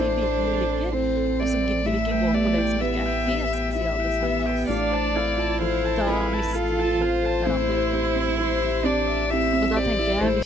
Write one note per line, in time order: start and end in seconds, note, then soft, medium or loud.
0.00 4.65 A1 medium
0.00 1.83 A2 soft
0.00 0.46 C4 soft
0.00 0.94 D4 medium
0.00 0.42 E4 soft
0.00 0.46 A4 soft
0.00 0.24 C5 soft
0.00 0.93 C5 medium
0.00 0.13 E5 medium
0.22 0.47 A4 soft
0.22 0.37 C5 medium
0.46 0.89 C4 soft
0.46 0.60 A4 medium
0.46 0.89 A4 soft
0.46 0.71 C5 soft
0.70 0.92 A4 soft
0.92 1.85 C4 medium
0.92 1.35 E4 soft
0.92 1.36 A4 soft
0.92 1.19 C5 soft
0.92 1.41 C5 soft
0.92 1.08 C5 medium
1.16 1.30 A4 medium
1.16 1.42 A4 soft
1.40 1.83 C4 soft
1.40 1.83 A4 soft
1.40 1.66 C5 soft
1.40 1.88 D5 medium
1.40 1.54 E5 medium
1.63 1.87 A4 soft
1.63 1.77 C5 soft
1.86 4.65 A2 soft
1.86 2.82 A3 medium
1.86 2.01 E4 medium
1.86 2.36 E5 medium
1.86 2.13 E5 soft
2.11 2.25 B4 medium
2.11 2.36 G5 soft
2.33 2.77 B3 soft
2.33 2.77 G4 soft
2.33 2.82 D5 medium
2.33 2.48 E5 medium
2.33 2.60 E5 soft
2.57 2.71 E4 medium
2.57 2.82 G5 soft
2.80 3.75 B3 medium
2.80 3.24 E4 soft
2.80 3.24 G4 soft
2.80 2.95 B4 medium
2.80 3.74 E5 medium
2.80 3.07 E5 soft
3.05 3.19 G4 medium
3.05 3.31 G5 soft
3.27 3.71 B3 soft
3.27 3.42 E4 medium
3.27 3.72 G4 soft
3.27 3.55 E5 soft
3.53 3.76 G5 soft
3.75 4.18 E4 soft
3.75 4.19 G4 soft
3.75 3.90 G4 medium
3.75 4.67 E5 medium
3.75 4.02 E5 soft
3.98 4.13 E4 medium
3.98 4.25 G5 soft
4.21 4.70 B3 medium
4.21 4.65 B3 soft
4.21 4.65 G4 soft
4.21 4.37 B4 medium
4.21 4.48 E5 soft
4.46 4.60 G4 soft
4.46 4.69 G5 soft
4.68 10.18 A1 medium
4.68 7.43 A2 medium
4.68 5.17 D4 medium
4.68 4.83 F4 medium
4.68 5.60 D5 medium
4.68 4.95 F5 medium
4.92 5.06 C5 medium
4.92 5.18 A5 soft
5.15 5.58 C4 soft
5.15 6.57 E4 medium
5.15 5.58 A4 soft
5.15 5.29 F5 medium
5.15 5.40 F5 soft
5.38 5.52 F4 medium
5.38 5.62 A5 soft
5.61 6.04 F3 soft
5.61 6.04 A4 soft
5.61 5.75 C5 medium
5.61 6.09 C5 medium
5.61 5.87 F5 medium
5.84 5.98 A4 medium
5.84 6.11 A5 soft
6.07 6.51 C4 soft
6.07 6.22 F4 medium
6.07 6.51 A4 soft
6.07 6.56 B4 medium
6.07 6.35 F5 soft
6.33 6.55 A5 soft
6.54 6.97 F4 soft
6.54 7.48 F4 medium
6.54 6.68 A4 medium
6.54 6.97 A4 soft
6.54 7.03 A4 medium
6.54 6.81 F5 soft
6.77 6.91 F4 medium
6.77 7.03 A5 medium
7.01 7.43 C4 soft
7.01 7.44 A4 medium
7.01 7.15 C5 medium
7.01 8.39 C5 medium
7.01 7.26 F5 medium
7.23 7.37 A4 medium
7.23 7.47 A5 soft
7.46 10.18 A2 medium
7.46 7.60 C4 medium
7.46 8.86 E4 loud
7.46 7.73 C5 medium
7.69 7.84 G4 medium
7.69 7.96 E5 medium
7.93 8.35 C4 soft
7.93 8.36 G4 soft
7.93 8.07 C5 medium
7.93 8.18 C5 medium
8.16 8.30 C4 medium
8.16 8.39 E5 medium
8.38 8.81 E4 soft
8.38 8.52 G4 medium
8.38 8.82 G4 medium
8.38 8.64 C5 medium
8.38 8.87 C5 medium
8.61 8.75 E4 medium
8.61 8.87 E5 medium
8.84 8.98 C4 medium
8.84 9.27 C4 soft
8.84 9.33 D4 medium
8.84 9.27 G4 soft
8.84 9.09 C5 medium
8.84 9.32 D5 medium
9.08 9.31 E5 medium
9.30 9.77 C4 medium
9.30 9.44 E4 medium
9.30 9.73 E4 soft
9.30 9.73 G4 medium
9.30 9.55 C5 medium
9.30 9.77 E5 medium
9.53 9.67 C4 medium
9.53 9.79 E5 medium
9.76 10.18 C4 soft
9.76 9.90 G4 medium
9.76 10.19 G4 medium
9.76 10.01 C5 medium
9.76 10.23 D5 medium
9.99 10.13 E4 medium
9.99 10.21 E5 medium
10.21 10.43 A1 medium
10.21 10.43 A2 medium
10.21 10.43 E4 loud
10.21 10.35 A4 medium
10.21 10.43 C5 medium